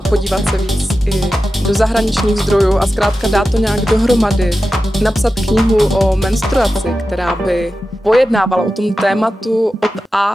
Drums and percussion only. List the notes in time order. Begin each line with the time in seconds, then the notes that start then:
0.05 kick, closed hi-hat, tambourine
0.16 closed hi-hat, tambourine
0.26 snare, closed hi-hat, open hi-hat, tambourine
0.37 snare, closed hi-hat, tambourine
0.47 kick, snare, clap, closed hi-hat, tambourine
0.59 snare, closed hi-hat, tambourine
0.69 closed hi-hat, open hi-hat, tambourine
0.80 closed hi-hat, tambourine
0.90 kick, closed hi-hat, tambourine
1.01 closed hi-hat
1.11 closed hi-hat, open hi-hat, tambourine
1.22 closed hi-hat, tambourine
1.32 kick, snare, clap, closed hi-hat, tambourine
1.44 closed hi-hat, tambourine
1.54 closed hi-hat, open hi-hat, tambourine
1.65 closed hi-hat, tambourine
1.75 kick, closed hi-hat, tambourine
1.86 closed hi-hat, tambourine
1.96 closed hi-hat, open hi-hat, tambourine
2.07 closed hi-hat, tambourine
2.18 kick, snare, clap, closed hi-hat, tambourine
2.29 closed hi-hat, tambourine
2.39 clap, closed hi-hat, open hi-hat, tambourine
2.50 closed hi-hat, tambourine
2.60 kick, closed hi-hat, tambourine
2.71 closed hi-hat
2.82 kick, closed hi-hat, open hi-hat, tambourine
2.93 closed hi-hat, tambourine
3.02 kick, snare, clap, closed hi-hat, tambourine
3.08 snare, closed hi-hat
3.13 snare, closed hi-hat, tambourine
3.19 snare, closed hi-hat
3.24 closed hi-hat, open hi-hat, tambourine
3.35 closed hi-hat, tambourine
3.45 kick, closed hi-hat, tambourine
3.56 closed hi-hat, tambourine
3.67 snare, closed hi-hat, open hi-hat, tambourine
3.78 snare, closed hi-hat, tambourine
3.88 kick, snare, clap, closed hi-hat, tambourine
3.99 snare, closed hi-hat, tambourine
4.09 closed hi-hat, open hi-hat, tambourine
4.20 closed hi-hat, tambourine
4.31 kick, closed hi-hat, tambourine
4.41 closed hi-hat
4.52 snare, closed hi-hat, open hi-hat, tambourine
4.63 snare, closed hi-hat, tambourine
4.73 kick, clap, closed hi-hat, tambourine
4.84 closed hi-hat, tambourine
4.94 closed hi-hat, open hi-hat, tambourine
5.05 closed hi-hat, tambourine
5.16 kick, closed hi-hat, tambourine
5.27 closed hi-hat, tambourine
5.37 closed hi-hat, open hi-hat, tambourine
5.48 closed hi-hat, tambourine
5.58 kick, snare, clap, closed hi-hat, tambourine
5.69 closed hi-hat, tambourine
5.79 clap, closed hi-hat, open hi-hat, tambourine
5.91 closed hi-hat, tambourine
6.01 kick, closed hi-hat, tambourine
6.12 closed hi-hat
6.22 kick, snare, closed hi-hat, open hi-hat, tambourine
6.33 closed hi-hat, tambourine
6.43 kick, snare, clap, closed hi-hat, tambourine
6.48 snare, closed hi-hat
6.54 snare, closed hi-hat, tambourine
6.60 snare, closed hi-hat
6.65 open hi-hat, tambourine
6.76 closed hi-hat, tambourine
7.29 clap
8.14 clap
8.99 clap
9.84 clap